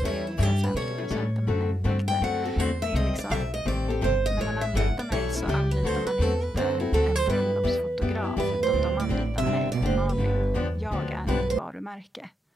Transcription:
X:1
M:4/4
L:1/16
Q:"Swing" 1/4=166
K:Dmix
V:1 name="Steel-string acoustic guitar"
^c2 E2 G2 B2 c8 | z6 g2 f2 A2 c2 e2 | _e2 d2 =e2 _e2 d2 G2 c2 e2 | ^c2 e2 f2 d2 c2 E2 G2 B2 |
c2 B2 A2 B2 c2 E2 A2 c2 | B8 z4 B2 c2- | c2 d4 e4 d2 c2 B2- | B4 z8 B2 c2 |]
V:2 name="Steel-string acoustic guitar"
[E,G,^CEA]2 z2 [E,G,CEA] z3 [E,G,CEA]2 [CEA]2 [E,G,CEA] z3 | [D,A,CFA]2 z2 [D,A,CFA] z3 [D,A,CFA]2 [CFA]2 [D,A,CFA] z3 | [C,_E,G,CGA]2 z2 [C,E,G,CGA] z3 [C,E,G,CGA]2 [G,CGA]2 [C,E,G,CGA] z3 | [E,G,^CEA]2 z2 [E,G,CEA] z3 [E,G,CEA]2 [CEA]2 [E,G,CEA] z3 |
[D,A,CFA]2 z2 [D,A,CFA] z3 [D,A,CFA]2 [CFA]2 [D,A,CFA] z3 | [G,B,EG]2 z2 [G,B,EG] z3 [G,B,EG]2 [B,EG]2 [G,B,EG] z3 | [D,G,CDG]2 z2 [D,G,CDG] z3 [D,G,CDG]2 z2 [D,G,CDG] z3 | [D,=F,B,DG]2 z2 [D,F,B,DG] z3 [D,F,B,DG]2 z2 [D,F,B,DG] z3 |]
V:3 name="Cello" clef=bass
z16 | z16 | z16 | z16 |
z16 | z12 G,,2 A,,2- | A,,2 A,,4 C,4 B,,2 A,,2 G,,2- | G,,4 z8 G,,2 A,,2 |]
V:4 name="Upright bass" clef=bass
E,,4 G,,4 B,,4 A,,4 | F,,4 G,,4 F,,4 E,,4 | C,,2 z2 B,,,4 A,,,4 G,,,4 | A,,,4 G,,,2 z2 B,,,4 ^C,,4 |
D,,2 z2 E,,4 F,,4 D,,4 | G,,4 E,,4 F,,4 E,,4 | D,,4 A,,,4 G,,,4 F,,,4 | G,,,4 E,,4 D,,4 B,,,4 |]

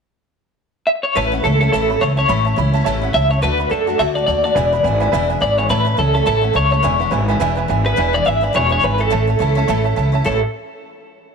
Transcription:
X:1
M:4/4
L:1/8
Q:"Swing" 1/4=211
K:A
V:1 name="Honky-tonk piano"
z8 | [cea] [cef] [cea] [cea] [cea] [ceb] [cea] [cea] | [ceb] [cea] [ceb] [cea] [cea] [cef] [cea] [cea] | [dfa] [dfb] [dfa] [dfa] [dfa] [dfa] [dfa] [dfa] |
[Beg] [Beb] [Beg] [Beg] [Beg] [Beg] [Beg] [Beg] | [cea] [cea] [cea] [cea] [cea] [cef] [cea] [cea] | [Beg] [Bef] [Beg] [Beg] [Beg] [Beg] [Beg] [Beg] | [Beg] [Beg] [Beg] [Beg] [Beg] [Beg] [Beg] [Beg] |
[cea] [cea] [cea] [cea] [cea] [cea] [cea] [cea] | [cea] z6 z |]
V:2 name="Clean electric guitar"
z6 e c | B2 A A A2 c c- | c2 z4 e c | B2 A2 e d d d- |
d6 d c | B2 A A A2 c c- | c2 z4 z B- | B d e d c c B A- |
A6- A z | A z6 z |]
V:3 name="Steel-string acoustic guitar"
z8 | [A,,E,A,CE] [A,CE] [E,A,CE] [A,CE] [A,,E,A,CE] [A,CE] [E,A,CE] [A,CE] | [A,,E,A,CE] [A,CE] [E,A,CE] [A,CE] [A,,E,A,CE] [A,CE] [E,A,CE] [A,CE] | [D,A,DF] [A,DF] [D,A,DF] [A,DF] [D,A,DF] [A,DF] [D,A,DF] [A,DF] |
[E,,B,,E,G,DE] [E,G,DE] [E,G,DE] [E,G,DE] [E,,B,,E,G,DE] [E,G,DE] [E,G,DE] [E,G,DE] | [A,,E,A,CE] [A,CE] [E,A,CE] [A,CE] [A,,E,A,CE] [A,CE] [E,A,CE] [A,CE] | [E,,B,,E,G,DE] [E,G,DE] [E,G,DE] [E,G,DE] [E,,B,,E,G,DE] [E,G,DE] [E,G,DE] [E,G,DE] | [E,,B,,E,G,DE] [E,G,DE] [E,G,DE] [E,G,DE] [E,,B,,E,G,DE] [E,G,DE] [E,G,DE] [E,G,DE] |
[A,,E,A,CE] [A,CE] [E,A,CE] [A,CE] [A,,E,A,CE] [A,CE] [E,A,CE] [A,CE] | [A,,E,A,CE] z6 z |]
V:4 name="Upright bass" clef=bass
z8 | A,,,2 C,,2 A,,,2 C,,2 | A,,,2 C,,2 A,,,2 C,,2 | D,,2 F,,2 D,,2 ^D,,2 |
E,,,2 G,,,2 E,,,2 G,,,2 | A,,,2 C,,2 A,,,2 C,,2 | E,,,2 G,,,2 E,,,2 G,,,2 | E,,,2 G,,,2 E,,,2 G,,,2 |
A,,,2 C,,2 A,,,2 C,,2 | A,,, z6 z |]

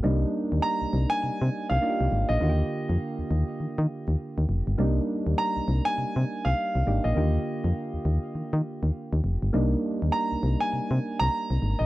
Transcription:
X:1
M:4/4
L:1/16
Q:"Swing 16ths" 1/4=101
K:Cm
V:1 name="Grand piano"
z4 b3 a4 f4 e- | e8- e3 z4 z | z4 b3 a4 f4 e- | e8- e3 z4 z |
z4 b3 a4 b4 e |]
V:2 name="Synth keys"
[G,B,DE]12 [B,DEFG]4 | [D,B,F^FG]16 | [G,B,DE]12- [G,B,DE]2 [B,DEG]2 | [D,B,FG]16 |
[G,B,DE]16 |]
V:3 name="FM bass" clef=bass
C,,2 z E,, z C,, C,, z C, C, z C,, z C,, A,,, B,,, | E,,2 z F,, z E,, E,, z E, E, z E,, z E,, F,,, G,,, | C,,2 z E,, z C,, C,, z C, C, z C,, z C,, A,,, B,,, | E,,2 z F,, z E,, E,, z E, E, z E,, z E,, F,,, G,,, |
C,,2 z E,, z C,, C,, z C, C, z C,, z C,, A,,, B,,, |]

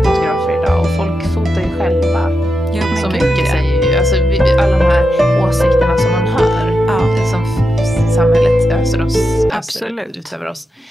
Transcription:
X:1
M:4/4
L:1/16
Q:"Swing 16ths" 1/4=76
K:Am
V:1 name="Steel-string acoustic guitar"
B2 z d d z2 e2 z d z3 B z | B2 z c c z2 d2 z c z3 A z | A2 z c c z2 d2 z c z3 A z |]
V:2 name="Upright piano"
G6 z8 z2 | B6 c2 c2 d2 c B3 | A6 z8 z2 |]
V:3 name="Twelve-string acoustic guitar"
E,,2 D2 E2 D2 E,2 E2 D2 G,2 | z2 B,2 E4 E,2 E2 B,2 A,,2 | A,,2 C2 E2 C2 E,2 E2 C2 G,2 |]
V:4 name="Upright bass" clef=bass
E,,3 E,,3 E,,2 E,,8 | C,,3 C,,3 C,,3 z B,,,4 A,,,2 | A,,,3 A,,,3 A,,,2 A,,,8 |]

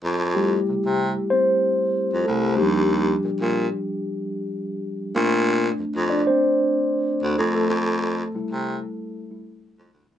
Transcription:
X:1
M:4/4
L:1/16
Q:"Swing 16ths" 1/4=94
K:F
V:1 name="Tine electric piano"
z2 G4 z2 [Cc]6 [A,A]2 | G8 z8 | z6 [Dd] [Cc]6- [Cc] [A,A] [A,A]- | [A,A]6- [A,A] z8 z |]
V:2 name="Tine electric piano"
z2 [G,A,E]12- [G,A,E]2 | [F,G,D]16 | [A,CD]2 z12 z2 | z4 [G,A,E]6 [G,A,E]2 z4 |]
V:3 name="Baritone saxophone" clef=bass
F,,4 C, C,2 z6 F,, C,,2 | _E,,4 B,, B,,2 z8 z | B,,4 F,, F,,2 z6 D,, F,,2 | F,,4 C, C,2 z6 F,, D,, E,, |]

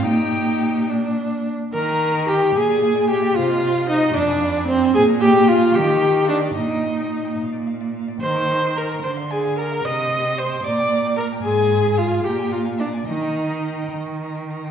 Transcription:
X:1
M:6/8
L:1/16
Q:3/8=74
K:Eb
V:1 name="Violin"
g6 z6 | b g b g b g f d f d f d | c e c e c e f a f a f a | a b a b a b g b g b g b |
b g b g b g f d f d f d | b g b g b g d f d f d f | e g e g e g b g b g b g | c' a c' a c' a b a b a b a |
b g b g b g b g b g b g |]
V:2 name="Violin"
G6 z6 | b4 g2 a4 g2 | f4 e2 d4 c2 | a2 g2 f2 g4 d2 |
e6 z6 | c'4 b2 c'2 a2 b2 | e'4 c'2 d'4 b2 | a4 f2 g2 f2 d2 |
e6 z6 |]
V:3 name="Viola"
E6 D4 z2 | B4 G2 A4 G2 | F4 E2 D4 C2 | A2 G2 F2 G4 D2 |
E6 z6 | c4 B2 c2 A2 B2 | e4 c2 d4 B2 | A4 F2 G2 F2 D2 |
E6 z6 |]
V:4 name="Cello" clef=bass
B,,8- B,,2 z2 | E,6 B,,6 | C,6 F,,6 | B,,6 E,6 |
B,,6 B,,6 | E,6 D,6 | C,6 B,,6 | A,,6 B,,6 |
E,6 E,6 |]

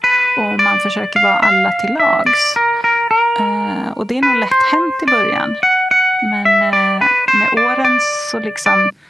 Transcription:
X:1
M:4/4
L:1/8
Q:1/4=108
K:Dmix
V:1 name="Clean electric guitar"
B2 d2 =f f2 e | d _B B B3 z =B | c2 d2 f f2 e | d B c d d3 d |]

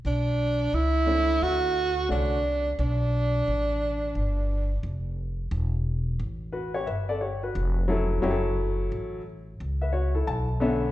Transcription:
X:1
M:4/4
L:1/16
Q:"Swing 16ths" 1/4=88
K:Bm
V:1 name="Upright piano"
z6 [A,CDE]6 [D,A,CF]2 z2 | z16 | z6 [FB] [Gc] [Be] [Ad] [Gc] [FB]2 z [F,CEA]2 | [F,CEGA]6 z3 [Be] [Fc] [EA] a2 [D,B,CAe]2 |]
V:2 name="Tenor saxophone"
D4 E4 F4 D4 | D12 z4 | z16 | z16 |]
V:3 name="Upright bass" clef=bass
B,,,4 C,,4 D,,4 =C,,4 | B,,,4 A,,,4 G,,,4 ^E,,,4 | E,,,4 A,,,4 G,,,4 =F,,,4 | F,,,4 A,,,4 C,,4 B,,,4 |]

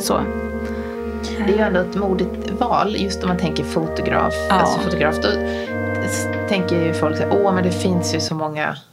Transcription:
X:1
M:3/4
L:1/8
Q:1/4=65
K:Eb
V:1 name="Clarinet"
c2 B3 z | B2 e2 d2 | c2 B3 z |]
V:2 name="Alto saxophone"
A A2 A2 A | z G2 G2 G | E E2 E2 E |]
V:3 name="Tenor saxophone"
B, B,2 B,2 B, | z B,2 B,2 B, | B, B,2 B,2 B, |]
V:4 name="Bass clarinet" clef=bass
D,,2 D,,2 D,,2 | E,,2 E,,2 E,,2 | G,,2 G,,2 G,,2 |]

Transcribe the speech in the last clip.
Så. Det är ju ändå ett modigt val, just om man tänker fotograf. Ja. Alltså fotograf då tänker ju folk att åh, men det finns ju så många